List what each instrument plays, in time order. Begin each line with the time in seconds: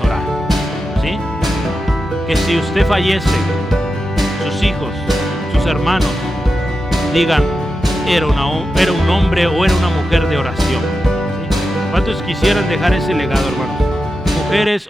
0.03 upright piano D2 D3 F#3 A3 D4 A4 D5, upright bass D2, steel-string acoustic guitar D3 F#3 A3 D4 F#4, harmonium F#4 A4 D5 A5, ukulele D5, kick
0.26 steel-string acoustic guitar F#3 A3 D4 F#4, ukulele A4
0.49 upright bass D2, steel-string acoustic guitar D3 F#3 A3 D4 F#4, upright piano F#3 A3 D4 A4 E5, kick, snare
0.72 steel-string acoustic guitar F#3 A3 D4 F#4, ukulele D5
0.84 steel-string acoustic guitar A3 D4 F#4
0.95 upright piano C#2 C#3 A3 C#4 E4 C#5 E5, upright bass C#2, steel-string acoustic guitar E3 A3 C#4 A4, harmonium E4 A4 C#5 A5, kick
1.06 steel-string acoustic guitar A3 C#4 A4
1.18 steel-string acoustic guitar E3 A3 C#4 A4, ukulele E4
1.41 upright bass B1, steel-string acoustic guitar C#3 E3 A3 C#4 A4, upright piano A3 C#4 E4 C#5 E5, ukulele C#5, kick, snare
1.64 upright bass E2, upright piano E2 E3 G3 B3 E4 B4 E5, steel-string acoustic guitar E3 B3 E4 G4, harmonium G4 B4 E5 B5, ukulele G4
1.88 ukulele E4, kick
2.10 steel-string acoustic guitar E3 B3 E4 G4, ukulele B4
2.33 upright bass E2, steel-string acoustic guitar E3 B3 E4 G4, upright piano G3 B3 E4 B4 E5, ukulele G4, kick, snare
2.55 steel-string acoustic guitar E3 B3 E4 G4, ukulele E4
2.67 steel-string acoustic guitar B3 E4 G4
2.78 upright bass E2, steel-string acoustic guitar E3 B3 E4 G4, upright piano G3 B3 E4 B4 E5, ukulele B4, kick
2.90 steel-string acoustic guitar B3 E4 G4
3.01 steel-string acoustic guitar E3 B3 E4 G4
3.24 upright bass F#2, steel-string acoustic guitar E3 B3 E4 G4, upright piano B3 E4 G4 B4 G5, ukulele E4, kick, snare
3.49 ukulele B4
3.59 steel-string acoustic guitar B3 E4 G4
3.70 upright piano G1 B2 G3 B3 D4 B4 D5, steel-string acoustic guitar G2 D3 G3 B3 D4 G4, upright bass G2, harmonium D4 B4, ukulele B4, kick
3.93 steel-string acoustic guitar G3 B3 D4 G4, ukulele G4
4.16 steel-string acoustic guitar G2 D3 G3 B3 D4 G4, upright bass G2, upright piano G3 B3 D4 B4 D5, kick, snare
4.39 steel-string acoustic guitar G3 B3 D4 G4, ukulele B4
4.51 steel-string acoustic guitar G3 B3 D4 G4
4.62 upright bass D2, steel-string acoustic guitar G3 B3 D4 G4, upright piano G3 B3 D4 B4 D5, kick
4.74 steel-string acoustic guitar G3 B3 D4 G4
4.85 steel-string acoustic guitar G3 B3 D4 G4, ukulele D4
5.07 upright bass F#2, steel-string acoustic guitar D3 B3 D4 G4, upright piano B3 D4 G4 B4 C#5, ukulele B4, kick, snare
5.31 ukulele G4
5.41 steel-string acoustic guitar G3 B3 D4 G4
5.53 upright bass B1, upright piano B1 B2 F#3 B3 D4 B4 D5, steel-string acoustic guitar B2 F#3 B3 D4 F#4, harmonium D4 F#4, ukulele D4, kick
5.76 steel-string acoustic guitar F#3 B3 D4 F#4, ukulele B4
5.99 upright bass B1, steel-string acoustic guitar B2 F#3 B3 D4 F#4, upright piano F#3 B3 D4 B4 D5, ukulele F#4, kick, snare
6.22 steel-string acoustic guitar F#3 B3 D4 F#4, ukulele D4
6.34 steel-string acoustic guitar B3 D4 F#4
6.45 upright bass B1, steel-string acoustic guitar F#3 B3 D4 F#4, upright piano F#3 B3 D4 B4 C#5, ukulele B4, kick
6.57 steel-string acoustic guitar B3 D4 F#4
6.67 steel-string acoustic guitar F#3 B3 D4 F#4
6.71 upright piano F#5
6.91 upright bass E2, steel-string acoustic guitar B2 F#3 B3 D4 F#4, upright piano F#3 B3 D4 B4 D5 E5, ukulele D4, kick, snare
7.15 upright bass D2, ukulele B4, upright piano D5
7.26 steel-string acoustic guitar B3 D4 F#4
7.36 upright bass D2, upright piano D2 D3 F#3 A3 D4 A4 D5, steel-string acoustic guitar D3 F#3 A3 D4 F#4, ukulele A4, harmonium A4 A5, kick
7.59 steel-string acoustic guitar F#3 A3 D4 F#4, ukulele F#4
7.82 upright bass D2, steel-string acoustic guitar D3 F#3 A3 D4 F#4, upright piano F#3 A3 D4 A4 C#5, kick, snare
8.05 steel-string acoustic guitar F#3 A3 D4 F#4, ukulele A4
8.15 steel-string acoustic guitar A3 D4 F#4
8.28 upright bass C#2, upright piano C#2 C#3 A3 C#4 E4 C#5 E5, steel-string acoustic guitar E3 A3 C#4 A4, harmonium E4 C#5 A5, kick
8.39 steel-string acoustic guitar A3 C#4 A4
8.51 steel-string acoustic guitar E3 A3 C#4 A4, ukulele C#4
8.74 steel-string acoustic guitar C#3 E3 A3 C#4 A4, upright bass C#3, upright piano A3 C#4 E4 C#5 E5, ukulele A4, kick, snare
8.97 upright piano E2 E3 G3 B3 E4 B4 E5, upright bass E2, steel-string acoustic guitar E3 B3 E4 G4, harmonium G4 B4 E5 B5, ukulele G4
9.21 ukulele E4, kick
9.44 steel-string acoustic guitar E3 B3 E4 G4, ukulele B4
9.66 upright bass E2, steel-string acoustic guitar E3 B3 E4 G4, upright piano G3 B3 E4 B4 E5, ukulele G4, kick, snare
9.89 steel-string acoustic guitar E3 B3 E4 G4, ukulele E4
10.02 steel-string acoustic guitar B3 E4 G4
10.13 upright bass E2, steel-string acoustic guitar E3 B3 E4 G4, upright piano G3 B3 E4 B4 E5, ukulele B4, kick
10.25 steel-string acoustic guitar B3 E4 G4
10.36 steel-string acoustic guitar E3 B3 E4 G4
10.57 upright bass E2, steel-string acoustic guitar E3 B3 E4 G4, upright piano G3 B3 E4 B4 D5, ukulele E4, kick, snare
10.83 ukulele B4
10.93 steel-string acoustic guitar B3 E4 G4
11.04 upright piano G1 G2 G3 B3 D4 B4 D5, upright bass G2, steel-string acoustic guitar G2 D3 G3 B3 D4 G4, harmonium D4 B4, ukulele B4, kick
11.27 steel-string acoustic guitar G3 B3 D4 G4, ukulele G4
11.50 steel-string acoustic guitar G2 D3 G3 B3 D4 G4, upright bass G2, upright piano G3 B3 D4 B4 C#5, kick, snare
11.73 steel-string acoustic guitar G3 B3 D4 G4, ukulele B4
11.85 steel-string acoustic guitar G3 B3 D4 G4
11.96 upright bass D2, steel-string acoustic guitar G3 B3 D4 G4, upright piano G3 B3 D4 B4 D5, kick
12.07 steel-string acoustic guitar G3 B3 D4 G4
12.18 steel-string acoustic guitar G3 B3 D4 G4, ukulele D4
12.42 upright bass A1, steel-string acoustic guitar G2 D3 G3 B3 D4 G4, upright piano G3 B3 D4 B4 E5, ukulele B4, kick, snare
12.65 ukulele G4
12.77 steel-string acoustic guitar G3 B3 D4 G4
12.87 upright bass D2, upright piano D2 D3 F#3 A3 D4 A4 D5, steel-string acoustic guitar D3 F#3 A3 D4 F#4, ukulele D4, harmonium F#4 A4 A5, kick
13.11 steel-string acoustic guitar F#3 A3 D4 F#4, ukulele A4
13.32 upright bass D2, steel-string acoustic guitar D3 F#3 A3 D4 F#4, upright piano F#3 A3 D4 A4 B4, ukulele F#4, kick, snare
13.56 steel-string acoustic guitar F#3 A3 D4 F#4, ukulele D4
13.68 steel-string acoustic guitar A3 D4 F#4
13.79 upright bass D2, upright piano F#3 A3 D4 A4 D5, steel-string acoustic guitar F#3 A3 D4 F#4, ukulele A4, kick
13.91 steel-string acoustic guitar A3 D4 F#4
14.02 steel-string acoustic guitar F#3 A3 D4 F#4
14.25 upright bass D2, steel-string acoustic guitar D3 F#3 A3 D4 F#4, upright piano F#3 A3 D4 A4 D5, ukulele D4, kick, snare
14.49 ukulele A4
14.60 steel-string acoustic guitar A3 D4 F#4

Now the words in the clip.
a orar. ¿Sí? Que si usted fallece, sus hijos, sus hermanos, digan, era, una, era un hombre o era una mujer de oración. ¿Sí? ¿Cuántos quisieran dejar ese legado, hermanos? Mujeres,